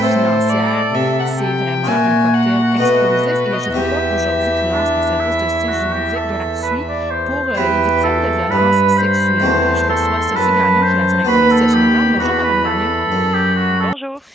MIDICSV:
0, 0, Header, 1, 5, 480
1, 0, Start_track
1, 0, Key_signature, 1, "minor"
1, 0, Tempo, 927357
1, 12, Time_signature, 4, 2, 24, 8
1, 1452, Tempo, 953895
1, 3852, Tempo, 921659
1, 7162, End_track
2, 0, Start_track
2, 0, Title_t, "Violin"
2, 0, Program_c, 0, 40
2, 11, Note_on_c, 0, 72, 64
2, 253, Note_on_c, 0, 74, 58
2, 261, Note_off_c, 0, 72, 0
2, 490, Note_on_c, 0, 76, 58
2, 497, Note_off_c, 0, 74, 0
2, 608, Note_off_c, 0, 76, 0
2, 619, Note_on_c, 0, 78, 54
2, 660, Note_off_c, 0, 78, 0
2, 727, Note_on_c, 0, 79, 61
2, 969, Note_on_c, 0, 80, 52
2, 977, Note_off_c, 0, 79, 0
2, 1209, Note_on_c, 0, 78, 55
2, 1216, Note_off_c, 0, 80, 0
2, 1449, Note_on_c, 0, 75, 48
2, 1457, Note_off_c, 0, 78, 0
2, 1691, Note_off_c, 0, 75, 0
2, 1694, Note_on_c, 0, 71, 52
2, 1816, Note_on_c, 0, 75, 45
2, 1824, Note_off_c, 0, 71, 0
2, 1929, Note_off_c, 0, 75, 0
2, 1932, Note_on_c, 0, 76, 57
2, 3595, Note_off_c, 0, 76, 0
2, 3852, Note_on_c, 0, 79, 50
2, 4317, Note_off_c, 0, 79, 0
2, 4342, Note_on_c, 0, 83, 38
2, 4820, Note_on_c, 0, 81, 44
2, 4828, Note_off_c, 0, 83, 0
2, 5060, Note_on_c, 0, 84, 50
2, 5068, Note_off_c, 0, 81, 0
2, 5297, Note_on_c, 0, 81, 44
2, 5305, Note_off_c, 0, 84, 0
2, 5780, Note_on_c, 0, 83, 50
2, 5788, Note_off_c, 0, 81, 0
2, 6252, Note_off_c, 0, 83, 0
2, 6256, Note_on_c, 0, 83, 45
2, 7162, Note_off_c, 0, 83, 0
2, 7162, End_track
3, 0, Start_track
3, 0, Title_t, "Oboe"
3, 0, Program_c, 1, 68
3, 12, Note_on_c, 1, 69, 60
3, 805, Note_off_c, 1, 69, 0
3, 971, Note_on_c, 1, 66, 46
3, 1915, Note_off_c, 1, 66, 0
3, 1939, Note_on_c, 1, 67, 36
3, 2361, Note_off_c, 1, 67, 0
3, 2417, Note_on_c, 1, 62, 49
3, 2657, Note_on_c, 1, 64, 41
3, 2665, Note_off_c, 1, 62, 0
3, 2893, Note_off_c, 1, 64, 0
3, 2896, Note_on_c, 1, 66, 44
3, 3020, Note_on_c, 1, 67, 41
3, 3027, Note_off_c, 1, 66, 0
3, 3139, Note_on_c, 1, 69, 45
3, 3147, Note_off_c, 1, 67, 0
3, 3372, Note_off_c, 1, 69, 0
3, 3375, Note_on_c, 1, 71, 54
3, 3429, Note_off_c, 1, 71, 0
3, 3502, Note_on_c, 1, 74, 49
3, 3616, Note_on_c, 1, 72, 52
3, 3624, Note_off_c, 1, 74, 0
3, 3848, Note_on_c, 1, 71, 64
3, 3856, Note_off_c, 1, 72, 0
3, 4088, Note_off_c, 1, 71, 0
3, 4092, Note_on_c, 1, 69, 65
3, 4338, Note_on_c, 1, 71, 66
3, 4346, Note_off_c, 1, 69, 0
3, 4581, Note_on_c, 1, 72, 68
3, 4589, Note_off_c, 1, 71, 0
3, 5055, Note_off_c, 1, 72, 0
3, 5059, Note_on_c, 1, 69, 64
3, 5303, Note_on_c, 1, 71, 68
3, 5311, Note_off_c, 1, 69, 0
3, 5543, Note_on_c, 1, 72, 71
3, 5551, Note_off_c, 1, 71, 0
3, 5776, Note_off_c, 1, 72, 0
3, 5779, Note_on_c, 1, 71, 67
3, 5905, Note_on_c, 1, 69, 59
3, 5913, Note_off_c, 1, 71, 0
3, 6019, Note_on_c, 1, 67, 67
3, 6027, Note_off_c, 1, 69, 0
3, 6256, Note_off_c, 1, 67, 0
3, 6259, Note_on_c, 1, 66, 65
3, 6377, Note_off_c, 1, 66, 0
3, 6383, Note_on_c, 1, 71, 60
3, 6491, Note_off_c, 1, 71, 0
3, 6495, Note_on_c, 1, 69, 65
3, 6854, Note_on_c, 1, 67, 60
3, 6862, Note_off_c, 1, 69, 0
3, 6965, Note_off_c, 1, 67, 0
3, 6968, Note_on_c, 1, 66, 59
3, 7087, Note_off_c, 1, 66, 0
3, 7094, Note_on_c, 1, 69, 56
3, 7162, Note_off_c, 1, 69, 0
3, 7162, End_track
4, 0, Start_track
4, 0, Title_t, "Harpsichord"
4, 0, Program_c, 2, 6
4, 0, Note_on_c, 2, 57, 32
4, 0, Note_on_c, 2, 60, 33
4, 0, Note_on_c, 2, 64, 36
4, 10, Note_on_c, 2, 45, 37
4, 466, Note_off_c, 2, 45, 0
4, 491, Note_on_c, 2, 48, 38
4, 934, Note_off_c, 2, 57, 0
4, 937, Note_off_c, 2, 60, 0
4, 941, Note_off_c, 2, 64, 0
4, 949, Note_off_c, 2, 48, 0
4, 952, Note_on_c, 2, 61, 29
4, 961, Note_on_c, 2, 64, 32
4, 970, Note_on_c, 2, 46, 34
4, 1431, Note_off_c, 2, 61, 0
4, 1434, Note_off_c, 2, 46, 0
4, 1434, Note_on_c, 2, 57, 27
4, 1435, Note_off_c, 2, 64, 0
4, 1442, Note_on_c, 2, 59, 27
4, 1450, Note_on_c, 2, 66, 31
4, 1455, Note_on_c, 2, 47, 32
4, 1910, Note_off_c, 2, 57, 0
4, 1914, Note_off_c, 2, 59, 0
4, 1915, Note_off_c, 2, 47, 0
4, 1917, Note_off_c, 2, 66, 0
4, 1922, Note_on_c, 2, 59, 28
4, 1929, Note_on_c, 2, 67, 32
4, 1936, Note_on_c, 2, 40, 33
4, 3731, Note_off_c, 2, 40, 0
4, 3826, Note_off_c, 2, 59, 0
4, 3830, Note_off_c, 2, 67, 0
4, 3838, Note_on_c, 2, 64, 36
4, 3850, Note_on_c, 2, 67, 36
4, 3854, Note_on_c, 2, 40, 39
4, 4318, Note_off_c, 2, 40, 0
4, 4344, Note_on_c, 2, 43, 41
4, 4792, Note_off_c, 2, 64, 0
4, 4798, Note_off_c, 2, 67, 0
4, 4801, Note_on_c, 2, 57, 34
4, 4802, Note_off_c, 2, 43, 0
4, 4811, Note_on_c, 2, 60, 33
4, 4820, Note_on_c, 2, 66, 35
4, 4828, Note_on_c, 2, 40, 38
4, 5282, Note_off_c, 2, 40, 0
4, 5306, Note_on_c, 2, 42, 36
4, 5748, Note_off_c, 2, 57, 0
4, 5752, Note_off_c, 2, 60, 0
4, 5757, Note_off_c, 2, 66, 0
4, 5760, Note_off_c, 2, 42, 0
4, 5764, Note_on_c, 2, 59, 32
4, 5772, Note_on_c, 2, 66, 39
4, 5787, Note_on_c, 2, 39, 41
4, 6242, Note_off_c, 2, 39, 0
4, 6263, Note_on_c, 2, 40, 41
4, 6719, Note_off_c, 2, 40, 0
4, 6739, Note_on_c, 2, 42, 40
4, 7162, Note_off_c, 2, 42, 0
4, 7162, Note_off_c, 2, 59, 0
4, 7162, Note_off_c, 2, 66, 0
4, 7162, End_track
5, 0, Start_track
5, 0, Title_t, "Cello"
5, 0, Program_c, 3, 42
5, 14, Note_on_c, 3, 45, 48
5, 467, Note_off_c, 3, 45, 0
5, 489, Note_on_c, 3, 48, 42
5, 969, Note_on_c, 3, 46, 46
5, 976, Note_off_c, 3, 48, 0
5, 1452, Note_on_c, 3, 47, 42
5, 1460, Note_off_c, 3, 46, 0
5, 1928, Note_off_c, 3, 47, 0
5, 1931, Note_on_c, 3, 40, 45
5, 3729, Note_off_c, 3, 40, 0
5, 3851, Note_on_c, 3, 40, 52
5, 4317, Note_off_c, 3, 40, 0
5, 4340, Note_on_c, 3, 43, 49
5, 4821, Note_on_c, 3, 40, 52
5, 4829, Note_off_c, 3, 43, 0
5, 5294, Note_off_c, 3, 40, 0
5, 5298, Note_on_c, 3, 42, 52
5, 5767, Note_off_c, 3, 42, 0
5, 5780, Note_on_c, 3, 39, 54
5, 6249, Note_off_c, 3, 39, 0
5, 6258, Note_on_c, 3, 40, 50
5, 6728, Note_off_c, 3, 40, 0
5, 6736, Note_on_c, 3, 42, 49
5, 7162, Note_off_c, 3, 42, 0
5, 7162, End_track
0, 0, End_of_file